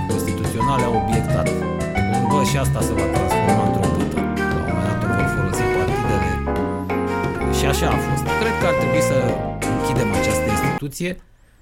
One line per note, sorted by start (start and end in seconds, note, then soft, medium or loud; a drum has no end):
0.00 0.55 F#2 medium
0.00 0.25 A5 loud
0.10 0.75 E3 medium
0.10 0.75 A3 medium
0.10 0.75 C4 medium
0.10 cowbell loud
0.10 high conga soft
0.10 maracas medium
0.27 high conga soft
0.27 claves medium
0.27 maracas medium
0.44 cowbell medium
0.44 high conga loud
0.44 maracas medium
0.60 1.08 B1 loud
0.60 0.77 B5 loud
0.60 cowbell medium
0.60 high conga soft
0.60 maracas soft
0.76 1.26 G3 medium
0.76 1.26 A3 medium
0.76 1.26 D#4 medium
0.76 0.95 A5 medium
0.76 cowbell loud
0.76 high conga soft
0.76 claves medium
0.76 maracas medium
0.94 1.11 G5 loud
0.94 high conga soft
1.11 1.91 E2 medium
1.11 1.28 F5 medium
1.11 cowbell medium
1.11 high conga medium
1.11 maracas medium
1.28 1.45 D#5 medium
1.28 cowbell medium
1.28 high conga medium
1.28 maracas soft
1.44 1.94 G3 medium
1.44 1.94 D4 medium
1.44 1.94 F#4 medium
1.44 1.62 D5 medium
1.44 cowbell loud
1.44 high conga soft
1.44 claves medium
1.44 maracas medium
1.62 1.79 C5 medium
1.62 high conga soft
1.79 1.96 E5 medium
1.79 cowbell medium
1.79 high conga medium
1.79 maracas medium
1.95 2.44 G2 loud
1.95 2.12 F#5 loud
1.95 cowbell medium
1.95 high conga soft
1.95 low conga medium
1.95 claves medium
1.95 maracas soft
2.12 2.30 G5 medium
2.12 cowbell loud
2.12 high conga soft
2.12 maracas medium
2.25 2.28 A#5 medium
2.29 2.45 G3 medium
2.29 2.45 D4 soft
2.29 2.46 F#4 medium
2.29 2.40 B5 loud
2.29 high conga soft
2.29 maracas medium
2.46 3.26 D2 medium
2.46 cowbell medium
2.46 high conga medium
2.46 claves medium
2.46 maracas medium
2.64 cowbell medium
2.64 high conga medium
2.64 maracas soft
2.80 3.45 F#3 medium
2.80 3.45 B3 medium
2.80 3.45 C4 medium
2.80 2.96 E4 medium
2.80 cowbell loud
2.80 high conga soft
2.80 maracas medium
2.97 3.14 E4 medium
2.97 3.15 B4 medium
2.97 3.13 C5 medium
2.97 3.14 E5 medium
2.97 high conga soft
2.97 claves medium
2.97 maracas medium
3.10 3.12 F5 medium
3.10 3.29 F#5 medium
3.14 3.31 F#4 medium
3.14 3.31 C5 medium
3.14 3.31 D5 medium
3.14 cowbell medium
3.14 high conga loud
3.14 maracas medium
3.31 3.79 A#1 loud
3.31 3.48 A4 medium
3.31 3.48 E5 loud
3.31 3.48 F#5 loud
3.31 3.48 A5 loud
3.31 cowbell medium
3.31 high conga soft
3.31 maracas soft
3.47 3.96 G3 medium
3.47 3.96 G#3 medium
3.47 3.97 C4 medium
3.47 3.97 D4 medium
3.47 3.80 G4 medium
3.47 3.80 C5 medium
3.47 3.80 D5 medium
3.47 3.80 G5 medium
3.47 cowbell loud
3.47 high conga soft
3.47 claves medium
3.47 maracas medium
3.66 high bongo medium
3.66 high conga soft
3.82 4.62 D#2 loud
3.82 3.93 F4 medium
3.82 3.93 C5 medium
3.82 3.93 D5 medium
3.82 3.93 F5 medium
3.82 cowbell medium
3.82 low bongo loud
3.82 high conga medium
3.82 maracas medium
4.00 cowbell medium
4.00 low bongo loud
4.00 maracas soft
4.16 4.53 G3 medium
4.16 4.53 A#3 medium
4.16 4.53 D4 medium
4.16 4.53 F4 medium
4.16 high bongo medium
4.16 high conga soft
4.16 claves medium
4.35 4.72 G4 medium
4.35 high conga soft
4.51 high bongo medium
4.51 high conga medium
4.67 5.16 A#1 medium
4.67 4.97 G3 medium
4.67 4.98 A#3 medium
4.67 4.98 D4 medium
4.67 5.06 D#4 medium
4.67 4.98 F4 medium
4.67 high conga soft
4.67 claves medium
4.86 high bongo medium
4.86 high conga soft
5.03 5.55 F4 loud
5.03 high conga soft
5.09 5.40 G3 medium
5.09 5.40 A#3 medium
5.09 5.40 D4 medium
5.09 5.40 F4 medium
5.19 5.99 G#1 medium
5.19 high bongo medium
5.19 low bongo medium
5.19 high conga medium
5.19 claves medium
5.37 high conga medium
5.52 5.89 A#3 medium
5.52 5.89 B3 medium
5.52 5.89 D#4 medium
5.52 5.89 F#4 medium
5.52 5.86 F#4 medium
5.52 high bongo medium
5.52 high conga soft
5.71 high bongo soft
5.71 high conga soft
5.71 claves medium
5.88 6.52 G#4 loud
5.88 high bongo medium
5.88 high conga medium
6.04 6.52 C#2 medium
6.04 6.21 A#3 medium
6.04 6.21 B3 medium
6.04 6.21 D#4 medium
6.04 6.21 F#4 medium
6.04 high bongo soft
6.04 high conga soft
6.22 high bongo medium
6.22 high conga soft
6.22 claves medium
6.40 high conga soft
6.47 6.77 B3 medium
6.47 6.77 D4 medium
6.47 6.77 F4 medium
6.47 6.77 G#4 medium
6.56 7.35 F#2 medium
6.56 high bongo medium
6.56 low bongo medium
6.56 high conga soft
6.73 high bongo soft
6.73 high conga soft
6.89 7.25 A#3 medium
6.89 7.25 C4 medium
6.89 7.25 F4 medium
6.89 7.25 G#4 medium
6.89 high bongo medium
6.89 high conga soft
6.89 claves medium
7.07 7.37 A#4 medium
7.07 high conga soft
7.23 high bongo medium
7.23 high conga medium
7.35 7.43 F4 medium
7.40 7.88 C#2 medium
7.40 7.70 A#3 medium
7.40 7.70 C4 medium
7.40 7.70 F4 medium
7.40 7.77 F#4 medium
7.40 7.70 G#4 medium
7.40 high conga soft
7.40 claves medium
7.58 high bongo medium
7.58 high conga soft
7.75 8.26 G#4 medium
7.75 high conga soft
7.82 8.13 A#3 medium
7.82 8.12 C4 medium
7.82 8.13 F4 medium
7.82 8.13 G#4 medium
7.91 8.71 D#2 medium
7.91 high bongo medium
7.91 low bongo medium
7.91 high conga medium
7.91 claves medium
8.09 high conga medium
8.25 8.61 A#3 medium
8.25 8.62 C#4 medium
8.25 8.62 F4 medium
8.25 8.62 G4 medium
8.25 8.42 A#4 loud
8.25 high bongo medium
8.25 high conga soft
8.43 8.63 A#4 medium
8.43 high bongo soft
8.43 high conga soft
8.43 claves medium
8.61 9.29 C5 loud
8.61 high bongo medium
8.61 high conga medium
8.77 9.24 A#1 medium
8.77 9.07 A#3 medium
8.77 9.07 C#4 medium
8.77 9.07 F4 medium
8.77 9.07 G4 medium
8.77 high bongo soft
8.94 high bongo medium
8.94 high conga soft
8.94 claves medium
9.11 9.27 C#5 medium
9.11 high conga soft
9.19 9.49 A#3 medium
9.19 9.49 C#4 medium
9.19 9.49 F4 medium
9.19 9.49 G4 medium
9.27 10.07 G#1 medium
9.27 9.43 D#5 medium
9.27 high bongo medium
9.27 low bongo medium
9.27 high conga soft
9.45 9.61 F5 medium
9.45 high bongo soft
9.45 high conga soft
9.62 9.98 A#3 medium
9.62 9.98 C4 medium
9.62 9.98 D#4 medium
9.62 9.98 G4 medium
9.62 high bongo medium
9.62 high conga soft
9.62 claves medium
9.62 maracas loud
9.79 9.94 A#4 medium
9.79 high conga soft
9.79 maracas soft
9.96 10.12 A#4 loud
9.96 high bongo medium
9.96 high conga medium
9.96 maracas soft
10.12 10.60 D#2 medium
10.12 10.42 A#3 medium
10.12 10.42 C4 medium
10.12 10.42 D#4 medium
10.12 10.43 G4 medium
10.12 10.45 C5 loud
10.12 high conga soft
10.12 claves medium
10.12 maracas medium
10.30 high bongo medium
10.30 high conga soft
10.30 maracas medium
10.47 10.78 G#4 loud
10.47 high conga soft
10.47 maracas soft
10.54 10.78 A#3 medium
10.54 10.78 C4 medium
10.54 10.78 D#4 medium
10.54 10.78 G4 medium
10.62 10.78 F2 medium
10.62 high bongo medium
10.62 low bongo medium
10.62 high conga medium
10.62 claves medium
10.62 maracas soft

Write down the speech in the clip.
Constituționale au obiectat, spunând, bă, și asta se va transforma într-o bâtă. La un moment dat o vor folosi partidele uh, și așa a fost. Cred că ar trebui să închidem această instituție,